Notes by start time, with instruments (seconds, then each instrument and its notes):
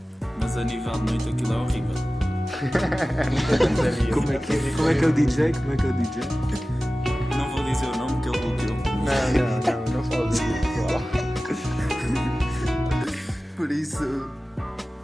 0.41 fingered electric bass B1, harp F#4, kick, closed hi-hat
0.68 closed hi-hat
0.93 fingered electric bass B1, harp D#4, closed hi-hat
1.19 closed hi-hat
1.32 fingered electric bass B2
1.44 harp F#4, closed hi-hat
1.70 kick, closed hi-hat
1.83 fingered electric bass B1
1.95 harp F#4, closed hi-hat
2.21 fingered electric bass F#2, harp F#4, kick, closed hi-hat
2.47 closed hi-hat
2.72 fingered electric bass B1, harp D#4, closed hi-hat
2.98 closed hi-hat
3.10 fingered electric bass B1
3.23 harp F#4, closed hi-hat
3.49 closed hi-hat
3.62 fingered electric bass B1
3.74 harp F#4, closed hi-hat
3.99 fingered electric bass B1, harp F#4, kick, closed hi-hat
4.26 closed hi-hat
4.51 fingered electric bass B1, harp D#4, closed hi-hat
4.77 closed hi-hat
4.90 fingered electric bass B2
5.02 harp F#4, closed hi-hat
5.28 kick, closed hi-hat
5.41 fingered electric bass B1
5.53 harp F#4, closed hi-hat
5.79 fingered electric bass F#2, harp F#4, kick, closed hi-hat
6.04 closed hi-hat
6.30 fingered electric bass B1, harp D#4, closed hi-hat
6.55 closed hi-hat
6.69 fingered electric bass B1
6.81 harp F#4, closed hi-hat
7.06 hollow-body jazz guitar F#4, closed hi-hat
7.20 fingered electric bass B1
7.31 harp F#4, hollow-body jazz guitar G#4, closed hi-hat
7.57 fingered electric bass B1, harp F#4, hollow-body jazz guitar A4, kick, closed hi-hat
7.83 closed hi-hat
8.08 fingered electric bass B1, harp D#4, closed hi-hat
8.34 hollow-body jazz guitar B4, closed hi-hat
8.47 fingered electric bass B1
8.59 harp F#4, hollow-body jazz guitar F#4, closed hi-hat
8.85 fingered electric bass B1, hollow-body jazz guitar A4, kick, closed hi-hat
9.10 harp F#4, hollow-body jazz guitar G#4, closed hi-hat
9.23 fingered electric bass B1
9.35 fingered electric bass B2, harp F#4, hollow-body jazz guitar F#4, kick, closed hi-hat
9.61 closed hi-hat
9.86 fingered electric bass B1, harp D#4, closed hi-hat
10.11 hollow-body jazz guitar E4, closed hi-hat
10.25 fingered electric bass A1
10.37 hollow-body jazz guitar D#4, harp F#4, closed hi-hat
10.63 hollow-body jazz guitar D#4, kick, closed hi-hat
10.75 fingered electric bass B1
10.88 hollow-body jazz guitar E4, harp F#4, closed hi-hat
11.13 fingered electric bass B1, harp F#4, hollow-body jazz guitar F#4, kick, closed hi-hat
11.39 closed hi-hat
11.64 fingered electric bass B1, harp D#4, closed hi-hat
11.90 hollow-body jazz guitar G#4, closed hi-hat
12.02 fingered electric bass B1
12.15 hollow-body jazz guitar D#4, harp F#4, closed hi-hat
12.40 fingered electric bass B1, hollow-body jazz guitar F#4, kick, closed hi-hat
12.66 hollow-body jazz guitar E4, harp F#4, closed hi-hat
12.78 fingered electric bass B1
12.91 fingered electric bass B2, hollow-body jazz guitar D#4, harp F#4, kick, closed hi-hat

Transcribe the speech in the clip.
mas a nível de noite aquilo é horrível. Como é que é, como é, que é o DJ? Como é que é o DJ? Não vou dizer o nome que ele bloqueou. Não, não, não, não fales isso, pessoal. Por isso,